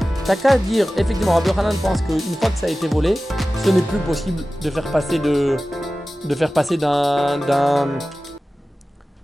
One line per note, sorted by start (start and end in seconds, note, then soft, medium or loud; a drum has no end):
0.00 0.26 E1 medium
0.00 0.29 E3 medium
0.00 0.29 D4 medium
0.00 0.29 E4 medium
0.00 2.60 E4 medium
0.00 0.29 A4 medium
0.00 0.29 B4 loud
0.00 0.66 E5 medium
0.00 4.57 A5 medium
0.00 kick loud
0.00 ride medium
0.00 tambourine soft
0.15 snare medium
0.15 closed hi-hat soft
0.15 tambourine soft
0.25 open hi-hat loud
0.25 ride medium
0.25 tambourine medium
0.34 2.60 D5 medium
0.40 closed hi-hat medium
0.40 tambourine soft
0.50 kick loud
0.50 snare loud
0.50 clap loud
0.50 tambourine medium
0.63 snare medium
0.63 closed hi-hat medium
0.63 tambourine soft
0.73 snare soft
0.73 open hi-hat loud
0.73 ride medium
0.73 tambourine medium
0.88 closed hi-hat medium
0.88 tambourine soft
0.88 high woodblock medium
0.98 1.20 E1 medium
0.98 1.20 E3 medium
0.98 1.20 D4 medium
0.98 1.20 E4 medium
0.98 1.20 A4 medium
0.98 1.20 B4 medium
0.98 kick loud
0.98 ride medium
0.98 tambourine medium
1.12 snare medium
1.12 tambourine soft
1.22 1.58 E2 loud
1.22 1.40 E3 loud
1.22 1.40 D4 medium
1.22 1.40 E4 medium
1.22 1.40 A4 medium
1.22 1.40 B4 loud
1.22 open hi-hat loud
1.22 ride medium
1.22 tambourine medium
1.37 snare medium
1.37 closed hi-hat medium
1.37 tambourine soft
1.37 high woodblock medium
1.46 kick medium
1.46 clap loud
1.46 tambourine medium
1.60 1.82 E2 loud
1.60 1.70 D4 medium
1.60 1.70 E4 medium
1.60 1.69 A4 medium
1.60 1.69 B4 medium
1.60 closed hi-hat soft
1.60 tambourine soft
1.71 4.57 G4 medium
1.71 snare loud
1.71 open hi-hat loud
1.71 ride medium
1.71 tambourine medium
1.85 1.93 A1 medium
1.85 1.93 A3 medium
1.85 1.93 E4 medium
1.85 1.93 G4 medium
1.85 1.93 A4 medium
1.85 1.93 C5 medium
1.85 closed hi-hat medium
1.85 tambourine soft
1.95 2.13 A3 medium
1.95 2.13 E4 medium
1.95 2.13 G4 medium
1.95 2.13 A4 medium
1.95 2.13 E5 medium
1.95 kick loud
1.95 ride medium
1.95 tambourine soft
2.09 snare soft
2.09 closed hi-hat medium
2.09 tambourine soft
2.19 snare soft
2.19 open hi-hat loud
2.19 ride medium
2.19 tambourine medium
2.25 4.57 C5 medium
2.33 closed hi-hat medium
2.33 tambourine soft
2.43 kick loud
2.43 snare loud
2.43 clap loud
2.43 ride loud
2.43 tambourine medium
2.57 snare soft
2.57 closed hi-hat medium
2.57 tambourine soft
2.67 open hi-hat medium
2.67 ride medium
2.67 tambourine loud
2.81 closed hi-hat medium
2.81 tambourine soft
2.81 high woodblock medium
2.91 kick loud
2.91 ride medium
2.91 tambourine soft
3.06 snare soft
3.06 closed hi-hat soft
3.06 tambourine soft
3.06 high woodblock medium
3.16 open hi-hat loud
3.16 ride medium
3.16 tambourine medium
3.30 3.51 A1 medium
3.30 3.50 A3 medium
3.30 3.50 E4 medium
3.30 3.50 G4 medium
3.30 3.50 A4 medium
3.30 3.50 C5 loud
3.30 closed hi-hat medium
3.30 tambourine soft
3.40 kick loud
3.40 clap loud
3.40 tambourine medium
3.54 3.62 A2 loud
3.54 3.63 A3 medium
3.54 3.63 E4 medium
3.54 3.63 G4 medium
3.54 3.63 A4 medium
3.54 3.63 C5 loud
3.54 snare loud
3.54 closed hi-hat soft
3.54 ride medium
3.54 tambourine soft
3.54 high woodblock medium
3.64 3.86 A2 loud
3.64 3.82 E4 medium
3.64 3.82 G4 medium
3.64 3.82 A4 medium
3.64 3.82 C5 loud
3.64 snare medium
3.64 open hi-hat loud
3.64 tambourine medium
3.78 closed hi-hat medium
3.78 ride medium
3.78 tambourine soft
3.88 4.16 D3 medium
3.88 4.16 D4 medium
3.88 4.16 F4 medium
3.88 7.76 F4 medium
3.88 4.16 A4 medium
3.88 4.16 C5 loud
3.88 tambourine soft
3.88 impact medium
4.13 tambourine medium
4.27 tambourine soft
4.37 tambourine soft
4.52 tambourine soft
4.56 6.39 D5 medium
4.61 6.46 C6 medium
4.61 tambourine medium
4.75 tambourine soft
4.75 high woodblock medium
4.85 5.07 D3 medium
4.85 5.07 D4 medium
4.85 5.07 F4 medium
4.85 5.07 A4 medium
4.85 5.07 C5 medium
4.85 tambourine soft
5.00 tambourine soft
5.09 5.27 D3 medium
5.09 5.27 D4 medium
5.09 5.27 F4 medium
5.09 5.27 A4 medium
5.09 5.27 C5 loud
5.09 tambourine medium
5.24 tambourine soft
5.24 high woodblock medium
5.34 tambourine soft
5.48 5.57 D4 medium
5.48 5.57 F4 medium
5.48 5.57 A4 medium
5.48 5.57 C5 medium
5.58 tambourine medium
5.72 5.80 F3 medium
5.72 5.80 E4 medium
5.72 5.80 F4 medium
5.72 5.80 A4 medium
5.72 5.80 C5 medium
5.72 tambourine soft
5.82 6.00 F3 medium
5.82 6.00 E4 medium
5.82 6.00 F4 medium
5.82 6.00 A4 medium
5.82 6.00 E5 medium
5.82 tambourine soft
6.07 tambourine medium
6.21 8.38 E5 medium
6.21 tambourine soft
6.31 8.38 A5 medium
6.31 tambourine soft
6.45 tambourine soft
6.55 tambourine medium
6.69 tambourine soft
6.69 high woodblock medium
6.79 tambourine soft
6.93 tambourine soft
6.93 high woodblock medium
7.04 tambourine medium
7.17 7.37 F3 medium
7.17 7.37 E4 medium
7.17 7.37 F4 medium
7.17 7.37 A4 medium
7.17 7.37 C5 medium
7.17 tambourine soft
7.28 tambourine soft
7.41 7.50 F3 medium
7.41 7.50 E4 medium
7.41 7.50 F4 medium
7.41 7.50 A4 medium
7.41 7.50 C5 medium
7.41 tambourine soft
7.41 high woodblock medium
7.51 7.69 E3 medium
7.51 7.69 E4 medium
7.51 7.69 F4 medium
7.51 7.69 A4 medium
7.51 7.69 C5 medium
7.51 tambourine medium
7.66 tambourine soft
7.75 8.03 E3 medium
7.75 8.03 D4 medium
7.75 8.38 E4 medium
7.75 8.03 E4 medium
7.75 8.03 A4 medium
7.75 8.03 B4 medium
7.75 tambourine soft
8.00 tambourine medium
8.12 8.38 D5 medium
8.12 tambourine soft
8.24 tambourine soft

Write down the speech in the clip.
T'as qu'à dire, effectivement, Rabbi Hanan pense qu'une fois que ça a été volé, ce n'est plus possible de faire passer de, de faire passer d'un, d'un